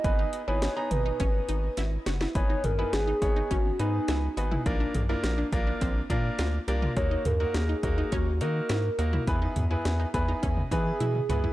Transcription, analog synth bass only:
X:1
M:4/4
L:1/16
Q:1/4=104
K:G#m
V:1 name="Analog synth bass" clef=bass
G,,,2 z G,,,2 z G,,,2 G,,,2 G,,,2 G,,,2 F,,,2 | G,,,2 G,,,2 G,,,2 G,,,2 G,,,2 G,,2 C,,2 G,,,2 | A,,,2 A,,,2 A,,,2 A,,,2 A,,,2 A,,2 =D,,2 ^B,,,2 | D,,2 D,,2 D,,2 D,,2 D,,2 D,2 G,,2 D,,2 |
E,,2 E,,2 E,,2 E,,2 E,,2 E,2 B,,2 C,,2 |]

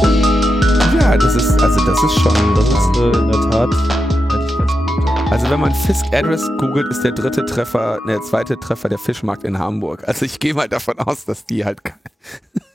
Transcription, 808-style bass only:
X:1
M:4/4
L:1/16
Q:1/4=155
K:G#m
V:1 name="808-style bass" clef=bass
G,,,6 G,,,4 G,,,4- G,,, G,,,- | G,,,6 D,,4 G,,,2 G,,,4 | C,,6 C,,4 C,,4- C,, C,,- | C,, E,,2 C,,3 C,,2 D,, C,, C,,2 C,,4 |
z16 | z16 | z16 | z16 |]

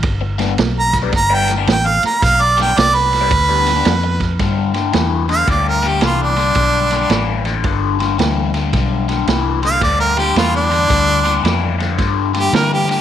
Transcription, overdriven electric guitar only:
X:1
M:4/4
L:1/16
Q:"Swing" 1/4=111
K:Gmix
V:1 name="Overdriven electric guitar" clef=bass
z2 [G,,G,B,D] z4 [G,,G,B,D] z [G,,G,B,D] z [G,,G,B,D] z4 | z2 [G,,G,B,D] z4 [G,,G,B,D] z [G,,G,B,D] z [G,,G,B,D] z4 | [G,,D,]2 [G,,D,]2 [G,,E,]2 [G,,D,]2 [G,,D,]2 [G,,D,]2 [G,,E,]2 [G,,D,]2 | [G,,D,]2 [G,,D,]2 [G,,E,]2 [G,,D,]2 [G,,D,]2 [G,,D,]2 [G,,E,]2 [G,,D,]2 |
[G,,D,]2 [G,,D,]2 [G,,E,]2 [G,,D,]2 [G,,D,]2 [G,,D,]2 [G,,E,]2 [G,,D,]2 | [G,,D,]2 [G,,D,]2 [G,,E,]2 [G,,D,]2 [G,,D,]2 [G,,D,]2 [G,,E,]2 [G,,D,]2 |]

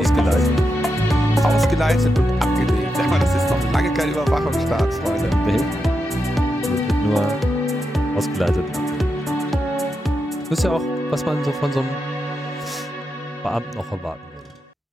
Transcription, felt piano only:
X:1
M:4/4
L:1/8
Q:1/4=114
K:Bm
V:1 name="Felt piano"
D B, F2 D C2 B, | F D F D C2 D2 | G E G E D2 E2 | D B, D C B,2 D2 |
F D F D C2 D2 | [B,DFB]8- | [B,DFB]8 |]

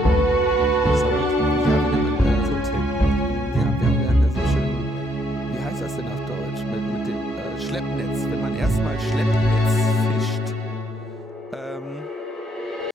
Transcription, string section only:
X:1
M:4/4
L:1/8
Q:1/4=112
K:C#phr
V:1 name="String section"
z8 | z8 | [K:C#m] [G,Gce]8- | [G,Gce]8 |
[A,Fce]8 | z8 |]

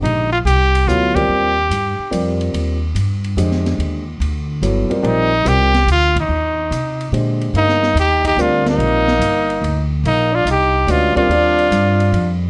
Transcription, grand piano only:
X:1
M:3/4
L:1/8
Q:"Swing" 1/4=144
K:Eb
V:1 name="Grand piano"
[D,A,Gce] z3 [_G,_C_F=A_d] [=G,=C=FB=d]- | [G,CFBd] z3 [G,CFBd]2- | [G,CFBd] z3 [D,A,Gce]2- | [D,A,Gce] z3 [_G,_C_F=A_d] [=G,=C=FB=d] |
[G,CFBd] z [G,CFBd] z3 | z4 [D,A,Gce]2- | [D,A,Gce] z3 [G,CFBd]2- | [G,CFBd] z4 z |
z4 [A,_D_G_ce] [=G,=CFB=d] | [G,CFBd]4- [G,CFBd] z |]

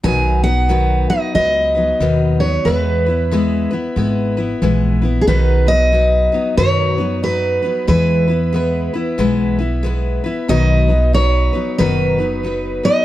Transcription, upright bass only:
X:1
M:4/4
L:1/8
Q:"Swing" 1/4=92
K:B
V:1 name="Upright bass" clef=bass
B,,,4 C,,2 D,,2 | E,,4 G,,,2 A,,,2 | B,,,4 F,,4 | E,,4 B,,,4 |
B,,,4 F,,,4 |]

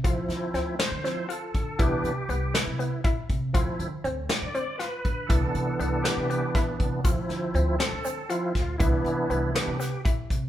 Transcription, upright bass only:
X:1
M:7/8
L:1/16
Q:1/4=120
K:Ddor
V:1 name="Upright bass" clef=bass
D,, z D, z D,,2 z D,2 z3 D,2 | C,, z C, z C,,2 z C,2 z3 C,2 | D,, z D, z D,,2 z D,2 z3 D,2 | C,, z C, z C,,2 z C,2 z3 C,2 |
D,, z D, z D,,2 z D,2 z3 D,,2 | C,, z C, z C,,2 z C,2 z3 C,2 |]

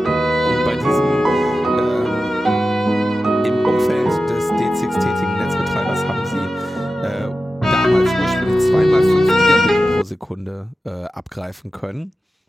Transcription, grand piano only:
X:1
M:3/4
L:1/8
Q:1/4=74
K:B
V:1 name="Grand piano"
[dd']2 [cc'] [Bb] [dd'] z | [Ff]2 [dd'] [Bb] [Aa] [Gg] | [Gg]2 [Ff]2 z2 | z6 |]
V:2 name="Grand piano"
D,, [F,B,D] [F,B,D] [F,B,D] [F,B,D] [F,B,D] | G,, [G,B,D] [G,B,D] [G,B,D] E,, [G,B,E] | F,, [C,A,C] [C,A,C] [C,A,C] [C,A,C] [C,A,C] | (3B,,, F,, B, (3F,, D, F,, (3B, A, B, |]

